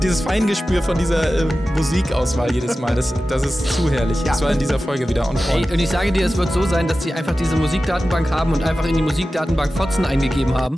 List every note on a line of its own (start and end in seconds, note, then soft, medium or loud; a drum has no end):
0.00 0.21 E1 loud
0.00 0.46 E3 medium
0.00 0.47 B3 medium
0.00 0.08 B3 medium
0.00 0.47 G#4 medium
0.00 0.08 G#4 medium
0.00 0.13 D#5 loud
0.00 shaker soft
0.13 0.23 D#4 medium
0.13 0.22 B4 medium
0.13 low conga medium
0.13 shaker medium
0.28 0.38 G#1 medium
0.28 finger snap medium
0.28 cross-stick loud
0.28 shaker medium
0.40 0.56 F#5 medium
0.40 0.55 B5 medium
0.40 high bongo medium
0.40 shaker medium
0.56 0.83 D#5 medium
0.56 0.82 G#5 medium
0.56 shaker soft
0.68 0.97 E1 loud
0.68 0.78 E4 medium
0.68 0.77 C#5 medium
0.68 kick medium
0.68 low bongo medium
0.68 shaker medium
0.83 1.10 B4 medium
0.83 0.95 E5 medium
0.83 shaker medium
0.94 1.18 F#1 loud
0.94 1.40 F#3 medium
0.94 1.41 C#4 medium
0.94 1.41 A#4 medium
0.94 1.05 A#4 medium
0.94 1.04 E5 medium
0.94 1.42 E5 loud
0.94 kick medium
0.94 low conga medium
0.94 shaker medium
1.11 shaker soft
1.23 1.58 F#1 medium
1.23 1.33 C#4 medium
1.23 1.32 A#4 medium
1.23 finger snap medium
1.23 kick medium
1.23 cross-stick medium
1.23 shaker medium
1.39 1.46 B3 medium
1.39 1.46 G#4 medium
1.39 low bongo medium
1.39 shaker loud
1.50 1.60 C#4 medium
1.50 1.60 A#4 medium
1.50 1.66 E5 medium
1.50 1.65 A#5 medium
1.50 finger snap medium
1.50 kick medium
1.50 cross-stick medium
1.50 high bongo medium
1.50 shaker medium
1.66 1.89 G#1 medium
1.66 1.77 G#5 medium
1.66 1.77 C#6 medium
1.66 shaker soft
1.77 1.88 B3 medium
1.77 1.87 G#4 medium
1.77 1.92 A#5 medium
1.77 1.93 D#6 medium
1.77 finger snap medium
1.77 cross-stick loud
1.77 high bongo soft
1.77 shaker medium
1.94 2.03 B1 medium
1.94 2.01 C#4 medium
1.94 2.01 A#4 medium
1.94 2.05 E5 medium
1.94 2.20 A#5 medium
1.94 shaker medium
2.04 2.41 C#2 loud
2.04 2.73 C#3 medium
2.04 2.73 C#4 medium
2.04 2.74 B4 medium
2.04 2.74 E5 medium
2.04 kick loud
2.04 low conga medium
2.04 shaker medium
2.21 2.29 B3 medium
2.21 2.28 G#4 medium
2.21 shaker soft
2.33 2.43 D#4 medium
2.33 2.42 B4 medium
2.33 low conga medium
2.33 shaker medium
2.49 2.58 B1 medium
2.49 finger snap medium
2.49 cross-stick medium
2.49 shaker medium
2.60 high bongo medium
2.60 shaker medium
2.76 shaker medium
2.87 3.11 B1 loud
2.87 3.55 B2 medium
2.87 3.56 B3 medium
2.87 2.98 F#4 medium
2.87 3.56 A4 medium
2.87 2.97 C#5 medium
2.87 3.56 D#5 loud
2.87 finger snap medium
2.87 kick medium
2.87 cross-stick loud
2.87 low bongo medium
2.87 shaker medium
3.04 shaker medium
3.15 3.51 A1 loud
3.15 3.25 F#4 medium
3.15 3.25 D#5 medium
3.15 kick medium
3.15 low conga medium
3.15 shaker medium
3.31 shaker soft
3.43 3.53 D#4 medium
3.43 3.52 B4 medium
3.43 finger snap medium
3.43 kick medium
3.43 cross-stick medium
3.43 shaker medium
3.59 3.69 A1 medium
3.59 3.66 C#4 medium
3.59 3.66 A4 medium
3.59 low bongo medium
3.59 shaker loud
3.69 3.93 B1 medium
3.69 3.97 B2 medium
3.69 3.96 B3 medium
3.69 3.81 D#4 medium
3.69 3.98 A4 medium
3.69 3.80 B4 medium
3.69 3.98 D#5 medium
3.69 finger snap medium
3.69 cross-stick medium
3.69 high bongo medium
3.69 shaker medium
3.87 shaker soft
3.97 4.21 E1 loud
3.97 4.86 E3 medium
3.97 4.87 B3 medium
3.97 4.08 B3 medium
3.97 4.87 G#4 medium
3.97 4.08 G#4 medium
3.97 4.88 D#5 medium
3.97 finger snap medium
3.97 cross-stick loud
3.97 high bongo soft
3.97 shaker medium
4.14 4.22 D#4 medium
4.14 4.21 B4 medium
4.14 shaker medium
4.25 4.61 E1 loud
4.25 kick loud
4.25 low conga medium
4.25 shaker medium
4.41 4.49 B3 medium
4.41 4.49 G#4 medium
4.41 high bongo medium
4.41 shaker soft
4.53 4.63 D#4 medium
4.53 4.63 B4 medium
4.53 low conga medium
4.53 shaker medium
4.69 4.79 G#1 medium
4.69 finger snap medium
4.69 cross-stick medium
4.69 shaker medium
4.81 high bongo medium
4.81 shaker medium
4.97 shaker medium
5.08 5.38 E1 medium
5.08 5.18 E4 medium
5.08 5.17 C#5 medium
5.08 kick medium
5.08 low bongo medium
5.08 shaker medium
5.24 shaker medium
5.34 5.58 F#1 loud
5.34 5.81 F#3 medium
5.34 5.81 C#4 medium
5.34 5.82 A#4 medium
5.34 5.45 A#4 medium
5.34 5.45 E5 medium
5.34 5.82 E5 loud
5.34 kick medium
5.34 low conga medium
5.34 shaker medium
5.52 shaker soft
5.63 5.99 F#1 medium
5.63 5.73 C#4 medium
5.63 5.72 A#4 medium
5.63 finger snap medium
5.63 kick loud
5.63 cross-stick medium
5.63 shaker medium
5.79 5.87 E4 medium
5.79 5.86 C#5 medium
5.79 low bongo medium
5.79 shaker medium
5.89 6.24 F#3 medium
5.89 6.25 C#4 medium
5.89 6.01 C#4 medium
5.89 6.00 A#4 medium
5.89 6.25 A#4 medium
5.89 6.25 E5 medium
5.89 finger snap medium
5.89 kick medium
5.89 cross-stick medium
5.89 high bongo medium
5.89 shaker medium
6.07 6.29 G#1 medium
6.07 shaker soft
6.18 6.28 B3 medium
6.18 6.28 G#4 medium
6.18 finger snap medium
6.18 cross-stick loud
6.18 high bongo soft
6.18 shaker medium
6.34 6.44 B1 medium
6.34 6.42 A#3 medium
6.34 6.41 F#4 medium
6.34 low bongo medium
6.34 shaker medium
6.45 6.82 C#2 loud
6.45 7.13 C#3 medium
6.45 7.00 B3 medium
6.45 7.14 C#4 medium
6.45 7.00 C#4 medium
6.45 7.00 E4 medium
6.45 7.14 B4 medium
6.45 7.14 E5 medium
6.45 kick loud
6.45 low conga medium
6.45 shaker medium
6.62 6.69 B3 medium
6.62 6.68 G#4 medium
6.62 shaker soft
6.74 6.83 D#4 medium
6.74 6.83 B4 medium
6.74 low conga medium
6.74 shaker medium
6.89 6.99 B1 loud
6.89 finger snap medium
6.89 cross-stick medium
6.89 shaker medium
7.01 high bongo medium
7.01 shaker medium
7.17 shaker soft
7.27 7.51 B1 loud
7.27 7.96 B2 medium
7.27 7.96 B3 medium
7.27 8.09 B3 medium
7.27 8.09 D#4 medium
7.27 8.09 F#4 medium
7.27 7.38 F#4 medium
7.27 7.96 A4 medium
7.27 7.38 C#5 medium
7.27 7.97 D#5 loud
7.27 finger snap medium
7.27 kick medium
7.27 cross-stick loud
7.27 low bongo medium
7.27 shaker medium
7.44 shaker medium
7.55 7.92 A1 loud
7.55 7.66 F#4 medium
7.55 7.65 D#5 medium
7.55 kick medium
7.55 low conga medium
7.55 shaker medium
7.72 shaker soft
7.83 7.93 D#4 medium
7.83 7.93 B4 medium
7.83 finger snap medium
7.83 kick loud
7.83 cross-stick medium
7.83 shaker medium
7.99 8.09 A1 medium
7.99 8.07 C#4 medium
7.99 8.06 A4 medium
7.99 low bongo medium
7.99 shaker medium
8.10 8.33 B1 loud
8.10 8.38 B2 medium
8.10 8.37 B3 medium
8.10 8.21 D#4 medium
8.10 8.39 A4 medium
8.10 8.20 B4 medium
8.10 8.39 D#5 loud
8.10 finger snap medium
8.10 cross-stick medium
8.10 high bongo medium
8.10 shaker medium
8.27 shaker soft
8.38 8.61 E1 loud
8.38 9.27 E3 medium
8.38 9.46 G#3 medium
8.38 9.27 B3 medium
8.38 8.48 B3 medium
8.38 9.46 E4 medium
8.38 8.48 G#4 medium
8.38 9.46 G#4 medium
8.38 9.28 G#4 medium
8.38 9.28 D#5 loud
8.38 finger snap medium
8.38 cross-stick loud
8.38 high bongo soft
8.38 shaker medium
8.55 8.62 D#4 medium
8.55 8.61 B4 medium
8.55 shaker medium
8.66 9.02 E1 loud
8.66 kick loud
8.66 low conga medium
8.66 shaker medium
8.82 8.89 B3 medium
8.82 8.89 G#4 medium
8.82 shaker soft
8.94 9.03 D#4 medium
8.94 9.03 B4 medium
8.94 low conga medium
8.94 shaker medium
9.09 9.19 G#1 medium
9.09 finger snap medium
9.09 cross-stick medium
9.09 shaker medium
9.21 high bongo medium
9.21 shaker medium
9.37 shaker soft
9.49 9.78 E1 medium
9.49 9.58 E4 medium
9.49 9.58 C#5 medium
9.49 kick medium
9.49 low bongo medium
9.49 shaker medium
9.64 shaker medium
9.75 9.99 F#1 loud
9.75 10.21 F#3 medium
9.75 10.22 C#4 medium
9.75 10.57 E4 medium
9.75 10.57 F#4 medium
9.75 10.57 A#4 medium
9.75 10.22 A#4 medium
9.75 9.86 A#4 medium
9.75 9.85 E5 medium
9.75 10.23 E5 loud
9.75 kick medium
9.75 low conga medium
9.75 shaker medium
9.92 shaker soft
10.04 10.39 F#1 medium
10.04 10.13 C#4 medium
10.04 10.13 A#4 medium
10.04 finger snap medium
10.04 kick loud
10.04 cross-stick loud
10.04 shaker medium
10.20 10.27 B3 medium
10.20 10.26 G#4 medium
10.20 low bongo medium
10.20 shaker loud
10.30 10.65 F#3 medium
10.30 10.65 C#4 medium
10.30 10.41 C#4 medium
10.30 10.40 A#4 medium
10.30 10.65 A#4 medium
10.30 10.66 E5 loud
10.30 finger snap medium
10.30 kick loud
10.30 cross-stick medium
10.30 high bongo medium
10.30 shaker medium
10.47 10.66 G#1 medium
10.47 shaker soft
10.58 10.66 B3 medium
10.58 10.66 G#4 medium
10.58 finger snap medium
10.58 cross-stick loud
10.58 high bongo soft
10.58 shaker medium